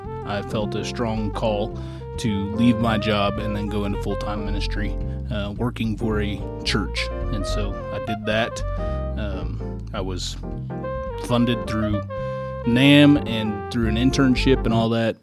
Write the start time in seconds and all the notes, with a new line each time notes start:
0.04 F1 A4
0.23 G4
0.49 G3 C4 F4 A4
0.60 C2 F4
0.77 G3 C4 F4 A4
1.06 G4
1.15 G1 A4
1.33 G4
1.44 G3 C4 F4 A4
1.71 C2 E4
2.00 A#4
2.14 E2
2.25 F2 A4
2.45 A#4
2.53 G3 C4 F4 A4 C5
2.80 C2 D5
3.00 D#5
3.24 B1 D5
3.35 A#1 C4 F4 A#4 D5
3.39 C5
3.55 A#4
3.67 G#4
3.83 G#4
3.90 F1 A#4
4.10 C5
4.35 A3 D4 G4 A4 D#5
4.45 F1
4.76 A3 D4 G4 C5
5.01 C2
5.44 E2
5.56 A1
5.83 F#1
6.01 A3 D4 G4 C5
6.10 C2
6.38 A1 A3 D4 G4 A#4 D5
6.66 A#1 G#4
6.85 A#4
6.97 C5
7.11 C4 F4 A#4 D5
7.21 F1 D5
7.41 D#5
7.48 F#1 C4 F4 A#4 F5
7.63 C#5
7.68 D5
7.75 F1
7.81 C5
8.08 F5
8.20 muted upright bass stroke
8.24 D#5
8.30 A1
8.35 D5
8.51 C5
8.58 F#1 D5
8.77 F3 A#3 D#4 G4 D#5
8.86 C2
9.32 A3 D4 G4 A#4
9.41 A1
9.60 G3 C4 F4 A4
9.97 F1
10.43 F3 A#3 D#4 G4
10.51 C2
10.70 F3 A#3 D#4 G4
10.83 C5
10.95 D2
11.06 G1
11.10 A#4
11.27 A#4
11.38 C5
11.52 G3 C4 F4 A4
11.61 D2
11.66 D5
11.82 D#5
11.89 G2
11.93 D5
12.10 C5
12.17 C2
12.64 A#4
12.71 G2
13.02 G4
13.16 G2 G3 C4 F4 A4
13.25 F2 G#4 A4
13.46 G4
13.82 C2 F4
14.09 G#1 G3 C4 F4 A4
14.30 G4
14.36 G1 A4
14.54 G3 C4 F4 G4 A4
14.65 B1 F4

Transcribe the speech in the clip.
I felt a strong call to leave my job and then go into full time ministry, uh, working for a church. And so I did that. Um, I was funded through NAM and through an internship and all that.